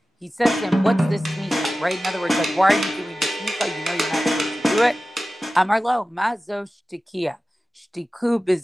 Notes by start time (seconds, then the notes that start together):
0.45 snare
0.72 high tom
0.86 high tom
0.99 mid tom
1.25 ride
1.51 snare, ride
1.65 hi-hat pedal, ride
1.91 ride
2.04 ride
2.30 snare
2.44 ride
2.69 snare
2.82 ride
3.22 hi-hat pedal, ride
3.47 ride
3.61 ride
3.86 ride
3.99 hi-hat pedal, ride
4.13 snare
4.26 snare
4.40 ride
4.65 snare
4.78 ride
5.16 hi-hat pedal, ride
5.42 snare
5.55 ride
5.81 snare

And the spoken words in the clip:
He says to him, What's this smicha? Right? In other words, like, why are you doing the smicha? You know you're not supposed to do it. Amar Lo, Mazo shtikia. Shtiku